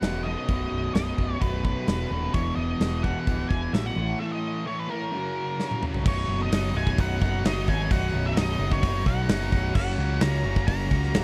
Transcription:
Already playing: F#5
0.02 E1 B1 F#2 B2, snare, open hi-hat
0.24 B1 F#2 B2 D#5
0.49 B0 B1 F#2 B2, kick, open hi-hat
0.72 B0
0.95 B0 B1 F#2 B2 D#5, snare, open hi-hat
1.18 B0 B1 F#2 B2, kick
1.41 B0 B1 F#2 B2 B4, kick, open hi-hat
1.65 B4, kick
1.88 E1 B1 F#2 B2 B4, snare, open hi-hat
2.11 D#1 B1 F#2 B2
2.34 E1 E2 B2 E3 C#5, kick, open hi-hat
2.56 E1 D#5
2.80 E1 E2 B2 E3, snare, open hi-hat
3.03 E2 B2 E3 F#5, kick
3.27 C#1 E2 B2 E3, kick, open hi-hat
3.49 E1 G#5, kick
3.73 A1 E2 B2 E3 E5, snare, open hi-hat
3.86 F#5
3.96 A1 A2 E3 A3
4.19 A2 E3 A3 E5
4.32 D#5
4.66 A2 E3 A3 C#5
4.80 B4
4.90 A2 E3 A3 A#4
5.13 F#2 C#3 F#3
5.59 F#2 C#3 F#3, snare
5.71 high tom
5.82 F#2 C#3 F#3, mid tom
5.94 floor tom
6.05 B0 B1 F#2 B2 F#3 D#4 C#5, kick, crash
6.28 F#1 B2 F#3 D#4
6.42 D#5
6.51 F#1 B1 F#2 B2 F#3 D#4, snare, open hi-hat
6.74 B0 B1 F#2 B2 F#3 D#4 G#5
6.87 kick
6.97 B0 F#2 B2 F#3 D#4 F#5, kick, open hi-hat
7.20 F#1 B1 F#2 B2 F#3 D#4 F#5, kick
7.43 F#1 F#2 B2 F#3 D#4 D#5, snare, open hi-hat
7.66 G#1 B2 F#3 D#4 G#5, kick
7.89 B0 B1 F#2 B2 F#3 D#4 F#5, kick, open hi-hat
8.12 B0 B2 F#3 D#4
8.26 E5
8.35 B0 B1 F#2 B2 F#3 D#4 D#5, snare, open hi-hat
8.59 F#1 B1 F#2 B2 F#3 D#4
8.71 C#5, kick
8.83 F#1 F#2 B2 F#3 D#4, kick, open hi-hat
9.06 B1 F#2 B2 F#3 D#4 F#5, kick
9.28 F#1 F#2 B2 F#3 D#4, snare, open hi-hat
9.52 B0 B2 F#3 D#4, kick
9.75 F#1 F#2 C#3 F#3 A#3 C#4 F#4 F#5, kick, crash
9.98 C#2 F#3 A#3 C#4 F#4
10.20 C#2 F#2 C#3 F#3 A#3 C#4 F#4 A#5, snare, open hi-hat
10.44 F#1 F#2 C#3 F#3 A#3 C#4 F#4
10.56 kick
10.68 F#1 F#3 A#3 C#4 F#4 A#5, kick, open hi-hat
10.91 C#2 F#2 C#3 F#3 A#3 C#4 F#4, kick
11.03 snare
11.13 C#1 F#3 A#3 C#4 F#4, snare, open hi-hat

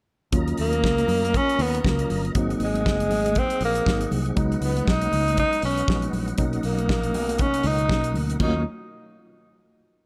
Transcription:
0.32 D#2 F#3 A#3 C#4 F4 A#4 D#5 A#5, kick, closed hi-hat, muted conga
0.48 closed hi-hat
0.57 D#2 A#3, open hi-hat
0.72 closed hi-hat, high conga
0.84 C#2, kick, snare, muted conga
0.98 closed hi-hat, high conga
1.08 F#2, open hi-hat, muted conga, low conga
1.23 closed hi-hat, high conga
1.33 C#4, kick, closed hi-hat, muted conga
1.49 closed hi-hat
1.59 D#2 B3, open hi-hat
1.75 closed hi-hat
1.81 C#2 F#3 A#3 B3, kick
1.85 A#3 C#4 F4, snare
1.99 closed hi-hat
2.10 G1, open hi-hat, low conga
2.25 closed hi-hat
2.35 G#1 F#3 A#3 C4 D#4 G#4 F#5, kick, closed hi-hat, muted conga
2.50 closed hi-hat
2.60 G#1, open hi-hat, muted conga
2.64 G#3
2.74 closed hi-hat, high conga
2.86 F#1, kick, snare, muted conga
3.00 closed hi-hat, high conga
3.10 G#1, open hi-hat, low conga
3.25 closed hi-hat, high conga
3.35 C4, kick, closed hi-hat, muted conga
3.50 closed hi-hat
3.61 A#1, open hi-hat, muted conga
3.65 A#3
3.75 closed hi-hat
3.86 G#1 F#3 A#3 C4 D#4, kick, snare
4.01 closed hi-hat
4.11 C2, open hi-hat, muted conga, low conga
4.26 closed hi-hat
4.36 C#2 F#3 G#3 B3 C#4 D#4 B4 D#5 F#5, kick, closed hi-hat
4.52 closed hi-hat
4.61 C#2 B3, open hi-hat
4.76 closed hi-hat, high conga
4.87 B1 D#4, kick, snare, muted conga
5.02 closed hi-hat, high conga
5.12 C#2, open hi-hat, muted conga, low conga
5.26 closed hi-hat, high conga
5.37 D#4, kick, closed hi-hat, muted conga
5.53 closed hi-hat
5.62 B1 C#4, open hi-hat
5.78 closed hi-hat
5.88 A#1 F#3 G#3 B3 D#4, kick, snare, muted conga
6.02 closed hi-hat
6.13 A#1, open hi-hat, muted conga, low conga
6.28 closed hi-hat
6.38 B1 B2 F#3 A#3 C#4 D#4 A#4 F#5, kick, closed hi-hat, muted conga
6.53 closed hi-hat
6.63 B1 A#3, open hi-hat, muted conga
6.78 closed hi-hat, high conga
6.89 A#1, kick, snare, muted conga
7.03 closed hi-hat, high conga
7.13 B1, open hi-hat, low conga
7.28 closed hi-hat, high conga
7.38 C#4, kick, closed hi-hat
7.54 closed hi-hat
7.63 C#2 D#4, open hi-hat, muted conga
7.79 closed hi-hat
7.88 B1 F#3 A#3 C#4 D#4, kick, snare
8.04 closed hi-hat
8.14 D2, open hi-hat, low conga
8.30 closed hi-hat
8.39 D#2 D#3 F#3 A#3 C#4 D#4 F4 F#4 C#5 F5, kick, crash, high conga

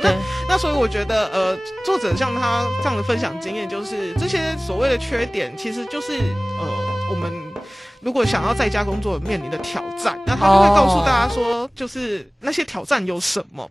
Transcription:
0.06 C2 C5, tombak dum
0.42 tombak ka
0.74 G4, tombak tek
1.08 A4, tombak tek
1.43 tombak tek
1.77 B4
2.10 G2 C5, tombak dum
2.47 tombak ka
2.79 tombak tek
3.13 E4, tombak tek
3.47 F4, tombak tek
3.82 G4
3.99 A4
4.16 C2 G4, tombak dum
4.44 G4
4.50 F4, tombak ka
4.84 E4, tombak tek
5.18 G4, tombak tek
5.53 G4
5.87 B4
6.20 G2 B4, tombak dum
6.32 C5
6.88 tombak tek
7.22 tombak tek
7.56 tombak tek
8.24 C2 G4, riq, tombak dum
8.31 G#4
8.39 G4
8.58 riq
8.91 riq, tombak tek
9.25 F4, riq, tombak tek
9.33 G4
9.41 F4
9.59 tombak tek
10.27 C2 F4, riq, tombak dum
10.35 G4
10.42 F4
10.62 G4, riq
10.95 G#4, riq
11.29 A#4, riq, tombak tek

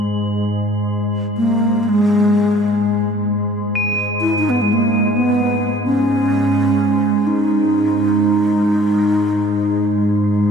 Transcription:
Already playing: G#2 G#3 F#7
1.37 A#3
1.83 A#3
1.89 G#3
3.31 G#2 G#3
3.75 D#7
4.21 E4
4.38 D#4
4.49 B3
4.62 G#3
4.73 A#3
5.17 B3
5.86 C#4
7.27 D#4

